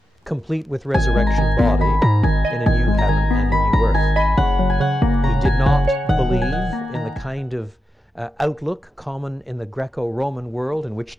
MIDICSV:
0, 0, Header, 1, 4, 480
1, 0, Start_track
1, 0, Key_signature, 5, "minor"
1, 0, Tempo, 428571
1, 1062, Time_signature, 4, 2, 24, 8
1, 12363, End_track
2, 0, Start_track
2, 0, Title_t, "Harp"
2, 0, Program_c, 0, 46
2, 1057, Note_on_c, 0, 80, 109
2, 1420, Note_on_c, 0, 82, 77
2, 1540, Note_off_c, 0, 80, 0
2, 1544, Note_on_c, 0, 80, 79
2, 2027, Note_on_c, 0, 83, 84
2, 2094, Note_off_c, 0, 82, 0
2, 2256, Note_on_c, 0, 82, 77
2, 2324, Note_off_c, 0, 83, 0
2, 2501, Note_off_c, 0, 80, 0
2, 2506, Note_on_c, 0, 80, 80
2, 2975, Note_off_c, 0, 80, 0
2, 2980, Note_on_c, 0, 80, 95
2, 3338, Note_off_c, 0, 82, 0
2, 3343, Note_on_c, 0, 82, 89
2, 3453, Note_off_c, 0, 80, 0
2, 3457, Note_on_c, 0, 80, 75
2, 3940, Note_on_c, 0, 83, 85
2, 4007, Note_off_c, 0, 82, 0
2, 4179, Note_on_c, 0, 82, 93
2, 4246, Note_off_c, 0, 83, 0
2, 4412, Note_off_c, 0, 80, 0
2, 4417, Note_on_c, 0, 80, 88
2, 4660, Note_on_c, 0, 83, 79
2, 4728, Note_off_c, 0, 82, 0
2, 4899, Note_on_c, 0, 78, 107
2, 5256, Note_off_c, 0, 80, 0
2, 5260, Note_on_c, 0, 80, 79
2, 5380, Note_off_c, 0, 78, 0
2, 5384, Note_on_c, 0, 78, 87
2, 5865, Note_on_c, 0, 82, 82
2, 5932, Note_off_c, 0, 83, 0
2, 6102, Note_off_c, 0, 80, 0
2, 6106, Note_on_c, 0, 80, 84
2, 6334, Note_off_c, 0, 78, 0
2, 6338, Note_on_c, 0, 78, 75
2, 6818, Note_off_c, 0, 78, 0
2, 6823, Note_on_c, 0, 78, 100
2, 7182, Note_off_c, 0, 80, 0
2, 7186, Note_on_c, 0, 80, 90
2, 7304, Note_off_c, 0, 78, 0
2, 7308, Note_on_c, 0, 78, 84
2, 7432, Note_off_c, 0, 82, 0
2, 7784, Note_on_c, 0, 82, 81
2, 8010, Note_off_c, 0, 80, 0
2, 8014, Note_on_c, 0, 80, 76
2, 8254, Note_off_c, 0, 78, 0
2, 8258, Note_on_c, 0, 78, 85
2, 8502, Note_off_c, 0, 82, 0
2, 8507, Note_on_c, 0, 82, 78
2, 9694, Note_off_c, 0, 80, 0
2, 10059, Note_off_c, 0, 78, 0
2, 10074, Note_off_c, 0, 82, 0
2, 12363, End_track
3, 0, Start_track
3, 0, Title_t, "Synth pluck"
3, 0, Program_c, 1, 84
3, 1062, Note_on_c, 1, 51, 89
3, 1300, Note_on_c, 1, 56, 72
3, 1531, Note_off_c, 1, 51, 0
3, 1545, Note_on_c, 1, 51, 80
3, 1783, Note_on_c, 1, 59, 95
3, 2009, Note_off_c, 1, 51, 0
3, 2023, Note_on_c, 1, 51, 78
3, 2491, Note_off_c, 1, 51, 0
3, 2501, Note_off_c, 1, 56, 0
3, 2504, Note_on_c, 1, 51, 88
3, 2740, Note_on_c, 1, 75, 83
3, 2968, Note_off_c, 1, 51, 0
3, 2981, Note_on_c, 1, 51, 89
3, 2982, Note_off_c, 1, 59, 0
3, 3222, Note_on_c, 1, 56, 74
3, 3447, Note_off_c, 1, 51, 0
3, 3460, Note_on_c, 1, 51, 81
3, 3703, Note_on_c, 1, 59, 98
3, 3927, Note_off_c, 1, 51, 0
3, 3940, Note_on_c, 1, 51, 78
3, 3941, Note_off_c, 1, 75, 0
3, 4406, Note_off_c, 1, 51, 0
3, 4419, Note_on_c, 1, 51, 92
3, 4422, Note_off_c, 1, 56, 0
3, 4658, Note_on_c, 1, 75, 88
3, 4900, Note_off_c, 1, 51, 0
3, 4900, Note_off_c, 1, 75, 0
3, 4901, Note_on_c, 1, 49, 89
3, 4902, Note_off_c, 1, 59, 0
3, 5143, Note_on_c, 1, 54, 73
3, 5364, Note_off_c, 1, 49, 0
3, 5378, Note_on_c, 1, 49, 80
3, 5623, Note_on_c, 1, 58, 100
3, 5849, Note_off_c, 1, 49, 0
3, 5862, Note_on_c, 1, 49, 78
3, 6328, Note_off_c, 1, 49, 0
3, 6341, Note_on_c, 1, 49, 88
3, 6342, Note_off_c, 1, 54, 0
3, 6580, Note_on_c, 1, 73, 86
3, 6820, Note_on_c, 1, 51, 91
3, 6821, Note_off_c, 1, 49, 0
3, 6821, Note_off_c, 1, 73, 0
3, 6822, Note_off_c, 1, 58, 0
3, 7062, Note_on_c, 1, 54, 77
3, 7292, Note_off_c, 1, 51, 0
3, 7306, Note_on_c, 1, 51, 79
3, 7536, Note_on_c, 1, 58, 101
3, 7768, Note_off_c, 1, 51, 0
3, 7782, Note_on_c, 1, 51, 84
3, 8245, Note_off_c, 1, 51, 0
3, 8259, Note_on_c, 1, 51, 89
3, 8262, Note_off_c, 1, 54, 0
3, 8502, Note_on_c, 1, 75, 85
3, 8739, Note_off_c, 1, 58, 0
3, 8740, Note_off_c, 1, 51, 0
3, 8742, Note_off_c, 1, 75, 0
3, 12363, End_track
4, 0, Start_track
4, 0, Title_t, "808-style bass"
4, 0, Program_c, 2, 38
4, 1062, Note_on_c, 2, 32, 114
4, 1753, Note_off_c, 2, 32, 0
4, 1781, Note_on_c, 2, 32, 103
4, 2242, Note_off_c, 2, 32, 0
4, 2261, Note_on_c, 2, 44, 108
4, 2492, Note_off_c, 2, 44, 0
4, 2501, Note_on_c, 2, 32, 107
4, 2732, Note_off_c, 2, 32, 0
4, 2981, Note_on_c, 2, 32, 110
4, 4137, Note_off_c, 2, 32, 0
4, 4181, Note_on_c, 2, 32, 106
4, 4873, Note_off_c, 2, 32, 0
4, 4901, Note_on_c, 2, 30, 110
4, 5362, Note_off_c, 2, 30, 0
4, 5621, Note_on_c, 2, 30, 109
4, 5981, Note_on_c, 2, 28, 96
4, 5998, Note_off_c, 2, 30, 0
4, 6096, Note_off_c, 2, 28, 0
4, 6102, Note_on_c, 2, 30, 107
4, 6332, Note_off_c, 2, 30, 0
4, 6342, Note_on_c, 2, 30, 107
4, 6572, Note_off_c, 2, 30, 0
4, 6821, Note_on_c, 2, 27, 113
4, 7513, Note_off_c, 2, 27, 0
4, 8021, Note_on_c, 2, 27, 110
4, 8713, Note_off_c, 2, 27, 0
4, 12363, End_track
0, 0, End_of_file